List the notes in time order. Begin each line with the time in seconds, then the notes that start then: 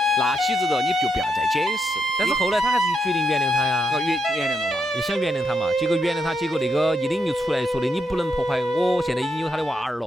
Already playing: G#5
0.38 F#5
1.23 A5
1.66 C6
2.53 B5
2.94 G#5
4.25 E5
4.71 D5
5.15 C5
6.05 A#4
6.53 C5
7.05 B4
8.11 B4
9.21 A4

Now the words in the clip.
那岂止的你就不要再解释了。但是后来他还是决定原谅他呀。哦，原原谅了嘛？也想原谅他嘛？结果原谅他，结果那个一领又出来说的，你不能破坏我现在已经有他的娃儿了。